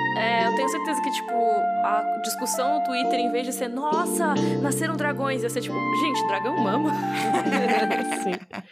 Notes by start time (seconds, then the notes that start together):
Already playing: C3 G3 A#3 D4 D#4 F4 G4 C5 A#5
0.39 G3 A#3 D4 F4 G4
0.47 A4
0.62 C6
0.84 A5
1.28 F5
2.38 A5
2.54 E5
2.60 F5
3.03 G3 A#3 D4 F4 A#4
3.91 G3 A#3 D4 F4 A4
4.35 C3 G3 A#3 D4 E4 A4
4.43 F4
5.68 C3 G3 A#3 D4 F4 G4 C6
6.14 A5
6.56 C3 G3 A#3 D4 F4 G4
7.02 G5
7.44 G3 A#3 D4 F4 A4
7.69 G5